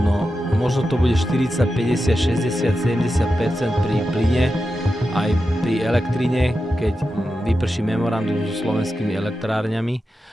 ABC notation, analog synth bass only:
X:1
M:4/4
L:1/16
Q:1/4=97
K:Fm
V:1 name="Analog synth bass" clef=bass
F,, F, z A,, C, F, F,, F,, F, z A,, C, F, F,, F,, F, | z A,, C, F, F,, F,, F, z A,, C, F, F,, F,, F, z A,, | C, F, F,, F,, F, z A,, C, F, F,, F, F,, F,, E, A, z | F,,2 z12 z2 |]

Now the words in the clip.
No možno to bude 40, 50, 60, 70% pri plyne, aj pri elektrine, keď mm, vyprší memorandum so slovenskými elektrárňami.